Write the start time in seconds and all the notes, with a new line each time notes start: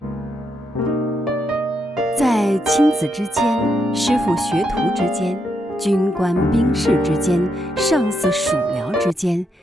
Already playing: C#2 C#3 A#3 B3 D#4 F4
0.75 C3 A#3
0.86 D#4
1.27 D5
1.49 D#5
1.97 A#4 D5 F5
2.17 C4 D#4 F4
2.66 A#4 D#5 G5
3.37 D5 F5 A#5
3.58 A#2 G#3 C4
3.62 D4
4.07 G#5
4.28 A#5
4.37 G#5
4.52 G5
4.64 G#5
4.74 G#3 A#3 C4 G5
4.99 G#4 D5 F5
5.45 A#4
5.69 G#4
5.92 G4
6.15 F4
6.36 D#2 D#3 G3
6.41 D3
6.85 D4 G4 A#4
7.77 G4 C5
8.24 D5
8.46 D#5
8.94 F4 A#4 D5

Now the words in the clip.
在亲子之间，师傅学徒之间。军官兵士之间，上司属僚之间，